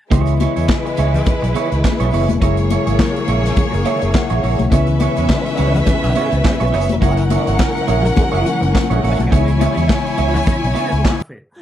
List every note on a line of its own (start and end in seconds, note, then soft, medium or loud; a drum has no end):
0.10 0.45 C#2 loud
0.10 2.08 C#3 medium
0.10 2.08 E3 medium
0.10 2.37 G#3 medium
0.10 2.09 G#3 medium
0.10 0.32 B3 medium
0.10 2.09 B3 medium
0.10 2.37 E4 medium
0.10 0.32 E4 medium
0.10 2.10 E4 medium
0.10 0.33 G#4 medium
0.10 2.37 B4 medium
0.10 0.33 C#5 medium
0.10 kick medium
0.10 closed hi-hat medium
0.10 muted conga soft
0.27 closed hi-hat soft
0.40 0.51 B3 medium
0.40 0.52 E4 medium
0.40 0.52 G#4 medium
0.40 0.52 C#5 medium
0.40 closed hi-hat medium
0.40 muted conga medium
0.56 0.66 E2 medium
0.56 0.66 B3 soft
0.56 0.66 E4 medium
0.56 0.65 G#4 soft
0.56 0.65 C#5 medium
0.56 closed hi-hat soft
0.69 kick loud
0.69 snare medium
0.69 clap medium
0.69 high conga medium
0.85 muted clean electric guitar stroke soft
0.85 closed hi-hat soft
0.97 1.20 C#2 medium
0.97 1.12 B3 medium
0.97 1.12 E4 medium
0.97 1.13 G#4 medium
0.97 1.13 C#5 medium
0.97 closed hi-hat medium
1.14 muted clean electric guitar stroke soft
1.14 closed hi-hat soft
1.14 low conga medium
1.26 muted clean electric guitar stroke soft
1.26 kick loud
1.26 closed hi-hat medium
1.26 muted conga medium
1.26 low conga medium
1.42 1.53 B1 medium
1.42 muted clean electric guitar stroke soft
1.42 closed hi-hat soft
1.55 1.69 B3 medium
1.55 1.70 E4 medium
1.55 1.70 G#4 medium
1.55 1.70 C#5 loud
1.55 closed hi-hat medium
1.72 1.81 C#2 medium
1.72 closed hi-hat soft
1.84 muted clean electric guitar stroke soft
1.84 kick loud
1.84 snare loud
1.84 clap medium
1.84 high conga medium
2.00 2.10 B1 medium
2.00 2.10 B3 soft
2.00 2.09 E4 soft
2.00 2.09 G#4 soft
2.00 2.09 C#5 medium
2.00 closed hi-hat soft
2.12 2.29 F#1 medium
2.12 2.39 C#3 medium
2.12 2.41 E3 soft
2.12 2.40 G#3 medium
2.12 2.27 B3 medium
2.12 2.42 B3 soft
2.12 2.27 E4 medium
2.12 2.42 E4 medium
2.12 2.28 G#4 medium
2.12 2.28 C#5 medium
2.12 open hi-hat medium
2.29 2.39 E1 medium
2.29 muted clean electric guitar stroke soft
2.29 closed hi-hat soft
2.29 high conga medium
2.40 2.75 F#1 medium
2.40 4.67 C#3 medium
2.40 4.67 F#3 medium
2.40 4.68 G#3 medium
2.40 4.68 A#3 medium
2.40 2.56 A#3 medium
2.40 4.68 A#3 medium
2.40 2.56 E4 medium
2.40 4.68 E4 medium
2.40 4.68 G#4 medium
2.40 2.56 G#4 medium
2.40 4.68 C#5 medium
2.40 2.57 C#5 medium
2.40 kick medium
2.40 closed hi-hat medium
2.40 muted conga medium
2.57 closed hi-hat soft
2.70 2.82 A#3 medium
2.70 2.82 E4 medium
2.70 2.82 G#4 medium
2.70 2.82 C#5 medium
2.70 closed hi-hat medium
2.70 muted conga medium
2.87 2.96 G#1 medium
2.87 2.96 A#3 soft
2.87 2.96 E4 medium
2.87 2.95 G#4 medium
2.87 2.95 C#5 medium
2.87 closed hi-hat soft
2.99 kick loud
2.99 snare medium
2.99 clap medium
2.99 high conga medium
3.15 muted clean electric guitar stroke soft
3.15 closed hi-hat soft
3.28 3.50 A#1 medium
3.28 3.42 A#3 medium
3.28 3.43 E4 medium
3.28 3.43 G#4 medium
3.28 3.43 C#5 medium
3.28 closed hi-hat medium
3.44 muted clean electric guitar stroke soft
3.44 snare soft
3.44 closed hi-hat soft
3.56 muted clean electric guitar stroke soft
3.56 kick loud
3.56 closed hi-hat medium
3.56 muted conga medium
3.56 low conga medium
3.73 3.83 F#1 medium
3.73 muted clean electric guitar stroke soft
3.73 closed hi-hat soft
3.85 4.00 A#3 medium
3.85 4.00 E4 medium
3.85 4.00 G#4 loud
3.85 4.00 C#5 medium
3.85 4.00 C#5 loud
3.85 closed hi-hat medium
3.85 muted conga soft
4.01 4.12 F#1 medium
4.01 4.13 E5 medium
4.01 muted clean electric guitar stroke medium
4.01 closed hi-hat soft
4.14 4.68 F#5 medium
4.14 muted clean electric guitar stroke soft
4.14 kick medium
4.14 snare loud
4.14 clap medium
4.14 high conga medium
4.30 4.40 A#1 medium
4.30 4.40 A#3 soft
4.30 4.40 E4 medium
4.30 4.39 G#4 medium
4.30 4.39 C#5 medium
4.30 closed hi-hat soft
4.43 4.55 A#1 medium
4.43 4.57 A#3 medium
4.43 4.58 E4 medium
4.43 4.58 G#4 medium
4.43 4.58 C#5 medium
4.43 open hi-hat soft
4.59 4.69 B1 medium
4.59 muted clean electric guitar stroke soft
4.59 closed hi-hat soft
4.59 high conga medium
4.70 5.06 C#2 loud
4.70 6.97 C#3 medium
4.70 6.98 E3 medium
4.70 6.98 G#3 medium
4.70 6.98 B3 medium
4.70 4.86 B3 medium
4.70 6.98 C#4 medium
4.70 4.87 E4 medium
4.70 6.99 E4 medium
4.70 4.87 G#4 medium
4.70 6.98 B4 medium
4.70 4.87 C#5 medium
4.70 6.98 E5 medium
4.70 kick loud
4.70 closed hi-hat medium
4.70 muted conga medium
4.87 closed hi-hat soft
5.00 5.12 B3 medium
5.00 5.12 E4 medium
5.00 5.12 G#4 medium
5.00 5.12 C#5 medium
5.00 closed hi-hat medium
5.00 muted conga medium
5.16 5.27 E2 medium
5.16 5.26 B3 soft
5.16 5.26 E4 medium
5.16 5.26 G#4 medium
5.16 5.25 C#5 medium
5.16 closed hi-hat soft
5.29 kick medium
5.29 snare loud
5.29 clap medium
5.29 high conga medium
5.46 muted clean electric guitar stroke soft
5.46 closed hi-hat soft
5.57 5.80 C#2 medium
5.57 5.72 B3 medium
5.57 5.73 E4 medium
5.57 5.73 G#4 medium
5.57 5.73 C#5 medium
5.57 closed hi-hat medium
5.75 muted clean electric guitar stroke soft
5.75 closed hi-hat medium
5.75 low conga medium
5.86 muted clean electric guitar stroke soft
5.86 kick loud
5.86 closed hi-hat medium
5.86 muted conga medium
5.86 low conga medium
6.03 6.13 B1 medium
6.03 muted clean electric guitar stroke soft
6.03 closed hi-hat soft
6.15 6.30 B3 medium
6.15 6.30 E4 medium
6.15 6.30 G#4 medium
6.15 6.30 C#5 medium
6.15 closed hi-hat medium
6.15 muted conga soft
6.32 6.42 C#2 medium
6.32 muted clean electric guitar stroke soft
6.32 closed hi-hat soft
6.44 muted clean electric guitar stroke soft
6.44 kick loud
6.44 snare medium
6.44 clap medium
6.44 high conga medium
6.60 6.70 B1 medium
6.60 6.70 B3 medium
6.60 6.70 E4 medium
6.60 6.69 G#4 medium
6.60 6.69 C#5 medium
6.60 closed hi-hat soft
6.72 6.90 F#1 medium
6.72 6.87 B3 medium
6.72 6.87 E4 medium
6.72 6.88 G#4 medium
6.72 6.87 C#5 medium
6.72 open hi-hat soft
6.89 6.99 E1 medium
6.89 muted clean electric guitar stroke soft
6.89 closed hi-hat medium
6.89 high conga medium
7.00 7.36 F#1 medium
7.00 8.42 C#3 medium
7.00 8.42 F#3 medium
7.00 8.43 G#3 medium
7.00 7.16 A#3 medium
7.00 8.43 A#3 medium
7.00 9.28 C#4 medium
7.00 7.16 E4 medium
7.00 8.44 E4 medium
7.00 7.16 G#4 medium
7.00 9.28 A#4 medium
7.00 7.17 C#5 medium
7.00 9.28 F#5 medium
7.00 kick medium
7.00 closed hi-hat medium
7.00 muted conga medium
7.17 closed hi-hat soft
7.30 7.42 A#3 medium
7.30 7.42 E4 medium
7.30 7.42 G#4 medium
7.30 7.42 C#5 medium
7.30 closed hi-hat medium
7.30 muted conga medium
7.46 7.57 G#1 medium
7.46 7.56 A#3 soft
7.46 7.56 E4 medium
7.46 7.56 G#4 medium
7.46 7.55 C#5 medium
7.46 closed hi-hat soft
7.59 kick loud
7.59 snare loud
7.59 clap medium
7.59 high conga medium
7.75 muted clean electric guitar stroke soft
7.75 closed hi-hat soft
7.87 8.10 A#1 medium
7.87 8.02 A#3 medium
7.87 8.02 E4 medium
7.87 8.02 G#4 medium
7.87 8.03 C#5 medium
7.87 closed hi-hat medium
8.04 muted clean electric guitar stroke soft
8.04 closed hi-hat soft
8.16 muted clean electric guitar stroke soft
8.16 kick loud
8.16 closed hi-hat medium
8.16 muted conga medium
8.16 low conga medium
8.32 8.43 F#1 medium
8.32 8.44 A#3 medium
8.32 8.44 E4 medium
8.32 8.44 G#4 medium
8.32 8.44 C#5 medium
8.32 closed hi-hat soft
8.45 9.29 C#3 soft
8.45 9.32 F#3 soft
8.45 9.31 G#3 soft
8.45 9.32 A#3 soft
8.45 9.32 E4 medium
8.45 muted clean electric guitar stroke soft
8.45 closed hi-hat medium
8.61 8.71 F#1 medium
8.61 muted clean electric guitar stroke soft
8.61 closed hi-hat soft
8.74 muted clean electric guitar stroke soft
8.74 kick medium
8.74 snare medium
8.74 clap medium
8.74 high conga medium
8.90 9.00 A#1 medium
8.90 9.00 A#3 soft
8.90 9.00 E4 medium
8.90 9.00 G#4 medium
8.90 8.99 C#5 medium
8.90 closed hi-hat soft
9.03 9.16 A#1 medium
9.03 9.18 A#3 medium
9.03 9.18 E4 medium
9.03 9.18 G#4 medium
9.03 9.18 C#5 medium
9.03 open hi-hat soft
9.19 9.29 B1 medium
9.19 muted clean electric guitar stroke soft
9.19 closed hi-hat soft
9.19 high conga medium
9.30 9.66 C#2 medium
9.30 11.22 C#3 medium
9.30 11.22 E3 medium
9.30 11.22 G#3 medium
9.30 9.46 B3 medium
9.30 11.22 B3 medium
9.30 9.40 D#4 medium
9.30 9.46 E4 medium
9.30 11.22 E4 medium
9.30 9.46 G#4 medium
9.30 11.22 C#5 medium
9.30 9.47 C#5 medium
9.30 11.22 G#5 medium
9.30 kick medium
9.30 closed hi-hat medium
9.30 muted conga medium
9.40 11.22 E4 medium
9.48 closed hi-hat soft
9.60 9.72 B3 medium
9.60 9.72 E4 medium
9.60 9.72 G#4 medium
9.60 9.72 C#5 medium
9.60 closed hi-hat medium
9.60 muted conga medium
9.76 9.87 E2 medium
9.76 9.86 B3 soft
9.76 9.86 E4 soft
9.76 9.86 G#4 soft
9.76 9.85 C#5 medium
9.76 closed hi-hat soft
9.89 kick loud
9.89 snare loud
9.89 clap medium
9.89 high conga medium
10.05 muted clean electric guitar stroke soft
10.05 closed hi-hat soft
10.18 10.40 C#2 medium
10.18 10.32 B3 medium
10.18 10.33 E4 medium
10.18 10.33 G#4 medium
10.18 10.32 C#5 medium
10.18 closed hi-hat medium
10.33 muted clean electric guitar stroke soft
10.33 snare soft
10.33 closed hi-hat soft
10.33 low conga medium
10.46 muted clean electric guitar stroke soft
10.46 kick loud
10.46 closed hi-hat medium
10.46 muted conga medium
10.46 low conga medium
10.62 10.73 B1 medium
10.62 muted clean electric guitar stroke soft
10.62 closed hi-hat soft
10.74 10.89 B3 medium
10.74 10.90 E4 medium
10.74 10.90 G#4 medium
10.74 10.89 C#5 medium
10.74 closed hi-hat medium
10.74 muted conga soft
10.91 11.02 C#2 medium
10.91 muted clean electric guitar stroke soft
10.91 closed hi-hat soft
11.03 muted clean electric guitar stroke soft
11.03 kick loud
11.03 snare loud
11.03 clap medium
11.03 high conga medium
11.19 muted clean electric guitar stroke soft